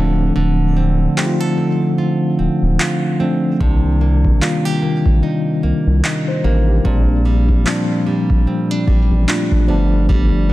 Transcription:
Already playing: D1 D3 F3 A3 C4 D4 F4 A4
0.36 D1 D3
0.77 C4
1.17 F3 A3 C4 D#4 G4, clap
1.26 F4
1.41 A4
1.57 C4
1.98 F4
2.39 D1 C4
2.62 D1
2.79 F4, clap
3.20 F3 A3 C4 D4
3.60 C2 C3 D#3 G3 A#3 D4, kick
4.01 A#3
4.25 kick
4.41 D#3 G3 A#3 F4, clap
4.65 G4
4.82 A#3
5.06 kick
5.23 D#4
5.63 C2 A#3
5.87 C2
6.04 D#4, clap
6.28 D#4 C5
6.44 A1 A#3 D4 A#4
6.69 A#3 G4
6.84 A#1 A#2 F3 G3 C4 D4, kick
7.25 G3
7.49 kick
7.65 F3 G3 C4 D4 F4, clap
8.07 G3
8.30 kick
8.47 C4
8.71 D4
8.87 A1 G3 A#3 G4, kick
9.11 A1
9.28 A3 D4 F4, clap
9.52 F3 D4, kick
9.68 G1 F3 G3 A3 B3 D4
10.09 G3, kick
10.49 B3

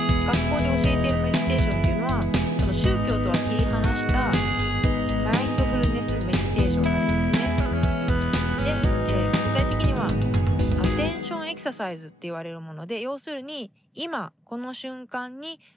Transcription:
Already playing: B2 E3 G#3 B3 E4 G#4 B4
0.09 E1 B3, kick, closed hi-hat, tambourine
0.22 closed hi-hat, tambourine
0.33 E1 E4 G#4, snare, closed hi-hat, tambourine
0.58 D#1 E3 G#3 B3 G#4 B4, open hi-hat, tambourine
0.84 E1 B3 D#4, kick, closed hi-hat, tambourine
0.97 tambourine
1.09 E1 B3, closed hi-hat
1.21 tambourine
1.33 E4 G#4, snare, closed hi-hat, tambourine
1.47 E2
1.58 B3, kick, closed hi-hat, tambourine
1.71 F#1, closed hi-hat, tambourine
1.83 E4, kick, closed hi-hat, tambourine
2.08 F#1 B3, closed hi-hat, tambourine
2.21 closed hi-hat, tambourine
2.33 E1 G#4, snare, closed hi-hat, tambourine
2.59 G1 B3, kick, open hi-hat, tambourine
2.83 G#1 G#2 D#3 G#3 B3 D#4 B4, kick, closed hi-hat, tambourine
2.96 tambourine
3.09 G#1 B3, closed hi-hat
3.21 tambourine
3.34 D#4 G#4, snare, closed hi-hat, tambourine
3.46 G#2
3.59 B3, kick, closed hi-hat, tambourine
3.71 G#1
3.84 D#4 F#4, kick, closed hi-hat, tambourine
4.08 G#1 B3, kick, closed hi-hat, tambourine
4.22 closed hi-hat
4.33 F#1 G#4, snare, closed hi-hat, tambourine
4.58 G1 B3, open hi-hat, tambourine
4.71 tambourine
4.82 G#1 G#2 G#3 B3 D#4 B4, kick, closed hi-hat, tambourine
4.96 tambourine
5.09 G#1 B3, closed hi-hat
5.21 tambourine
5.33 D#4 G#4, snare, closed hi-hat, tambourine
5.46 G#2
5.58 B3, kick, closed hi-hat, tambourine
5.71 G#1, tambourine
5.83 D#4, kick, closed hi-hat, tambourine
6.08 G#1 B3, closed hi-hat, tambourine
6.21 closed hi-hat
6.33 F#1 G#4, snare, closed hi-hat, tambourine
6.57 E1 B2 E3 G#3 B3 E4 B4, kick, open hi-hat, tambourine
6.71 tambourine
6.84 B3 E4, closed hi-hat, tambourine
6.96 tambourine
7.08 E1 B3, closed hi-hat
7.21 tambourine
7.33 E4 G#4, muted fingered electric bass stroke, snare, closed hi-hat, tambourine
7.46 E2
7.58 B3 C#4, kick, closed hi-hat, tambourine
7.66 B3
7.71 E2 C#4
7.83 E4, kick, closed hi-hat, tambourine
8.08 E1 B3, kick, closed hi-hat, tambourine
8.21 closed hi-hat, tambourine
8.33 E1 G#4, snare, closed hi-hat, tambourine
8.58 G1 B3 C#4, open hi-hat, tambourine
8.71 tambourine
8.82 G#1 G#2 D#3 F#3 G#3 B3 D#4 F#4 B4, kick, closed hi-hat, tambourine
8.96 tambourine
9.08 G#1 B3, closed hi-hat
9.21 tambourine
9.33 G#4, muted fingered electric bass stroke, snare, closed hi-hat, tambourine
9.46 G#2
9.59 B3, kick, closed hi-hat, tambourine
9.71 G#1, closed hi-hat
9.84 D#4, kick, closed hi-hat, high tom, tambourine
9.97 high tom
10.09 G#1 B3, closed hi-hat, mid tom, tambourine
10.21 closed hi-hat, mid tom, tambourine
10.34 F#1 G#4, closed hi-hat, mid tom, tambourine
10.47 mid tom
10.58 G1 G#3 B3 D#4 F#4 B4, floor tom, open hi-hat, tambourine
10.71 floor tom, tambourine
10.83 G#1 D#3 F#3 G#3 B3 D#4 F#4 G#4 B4, kick, snare, tambourine

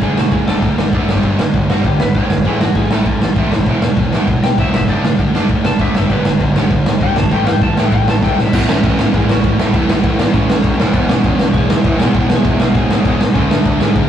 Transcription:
0.02 F#1 D3 A3 D4 G#4, kick, crash
0.17 E1 D3 A3 F#4, snare
0.32 F#1 D3 A3 G#4, kick, crash
0.47 F#1 D3 A3 D4 A4, snare
0.62 F#1 D3 A3, kick, crash
0.78 F#1 D3 A3, snare
0.93 F#1 D3 A3 D4, kick, crash
1.08 G1 G2 D3 G3, snare
1.16 kick
1.23 G1 G2 D3 G3, kick, crash
1.38 G1 G2 D3, snare
1.54 G1 G2 D3, kick, crash
1.69 G1 G2 D3 G3 F#4, snare
1.85 G1 G2 D3 G4, kick, crash
1.99 G1 G2 D3 B4, snare
2.15 G1 G2 D3 G3 C#5, kick, crash
2.30 G1 G2 D3, snare
2.38 kick
2.45 A1 A2 E3 A3 G#4, kick, crash
2.61 F#1 A2 E3 F#4, snare
2.75 A1 A2 E3 G#4, kick, crash
2.91 A1 A2 E3 A3 A4, snare
3.05 A1 A2 E3, kick, crash
3.21 A1 A2 E3, snare
3.36 A1 A2 E3 A3, kick, crash
3.52 D#2 A2 E3, snare
3.59 kick
3.66 E1 E2 B2 E3, kick, crash
3.82 E1 E2 B2, snare
3.97 E1 E2 B2, kick, crash
4.13 E1 E2 B2 E3, snare
4.28 E1 E2 B2, kick, crash
4.43 E1 E2 B2 G5, snare
4.58 E1 E2 B2 E3 E5, kick, crash
4.74 E1 E2 B2 E5, snare
4.81 kick
4.88 F#1 D3 A3 D4 D5, kick, crash
5.04 E1 D3 A3, snare
5.19 F#1 D3 A3, kick, crash
5.35 F#1 D3 A3 D4, snare
5.49 F#1 D3 A3, kick, crash
5.65 F#1 D3 A3 A5, snare
5.79 F#1 D3 A3 D4 E5, kick, crash
5.95 G1 G2 D3 G3 E5, snare
6.02 kick
6.10 G1 G2 D3 G3 B4, kick, crash
6.25 G1 G2 D3, snare
6.40 G1 G2 D3, kick, crash
6.56 G1 G2 D3 G3, snare
6.71 G1 G2 D3, kick, crash
6.86 G1 G2 D3, snare
7.01 G1 G2 D3 G3 G5, kick, crash
7.16 B1 G2 D3 A5, snare
7.24 kick
7.31 A1 A2 E3 A3 G5, kick, crash
7.47 F#1 A2 E3 G5, snare
7.61 A1 A2 E3 A5, kick, crash
7.77 A1 A2 E3 A3 G5, snare
7.92 A1 A2 E3 G5, kick, crash
8.08 A1 A2 E3 A5, snare
8.23 A1 A2 E3 A3 G5, kick, snare
8.38 E1 A2 E3 E5, snare
8.53 A1 A2 E3 A3 B3, kick, crash
8.69 A1 C#4, snare
8.84 A1, kick, crash
8.99 E2, snare
9.14 A1 G#4, kick, crash
9.29 A1 F#4, snare
9.44 A1, kick, crash
9.59 A1 A2 E3 A3, snare
9.73 A1 A2 E3 E4, kick, crash
9.78 A3
9.89 A1, snare
10.03 A1, kick, crash
10.19 E2, snare
10.33 A1 C#4, kick, crash
10.50 A1, snare
10.64 A1, kick, crash
10.79 E1 E2 B2 E3, snare
10.93 E1 B3, kick, crash
11.09 E1 C#4, snare
11.24 E1, kick, crash
11.39 B1, snare
11.53 E1 G#4, kick, crash
11.70 E1, snare
11.76 E4
11.84 E1 E2 B2 E3, kick, crash
11.99 E1 E2 B2 G#4, snare
12.03 E3
12.13 E1 B3, kick, crash
12.30 E1, snare
12.36 G#4
12.44 E1, kick, crash
12.59 B1 F#4, snare
12.74 E1 G#4, kick, crash
12.90 E1, snare
13.05 E1 E2 B2 E3, kick, crash
13.21 E1, snare
13.34 D2 D3 A3 C#4, kick, crash
13.38 D4
13.50 D2 D4, snare
13.65 D2, kick, crash
13.80 A2 G#4, snare
13.96 D2, kick, crash

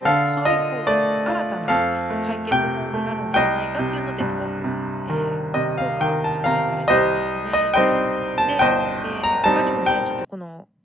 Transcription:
0.05 D3 A4 F5
0.45 F4 D#5
0.87 A3 D5
1.28 F4
1.68 F2 A4 F5
2.10 A3
2.51 C3 G5
2.94 A3
3.34 C2 D#5 G5
3.78 C3
4.20 G2
4.64 C3
5.10 D#3
5.54 C3 D#5
5.78 F5
6.01 D#3 G5
6.24 A5
6.44 C3 F5 A#5
6.88 C2 G4 C5 D#5
7.53 D#5
7.74 G3 C4 C5 D#5 G5
7.78 D#4
8.38 A5
8.59 G1 C5 D#5 G5
9.24 A#5
9.44 G3 C4 D#4 A5
9.86 G5

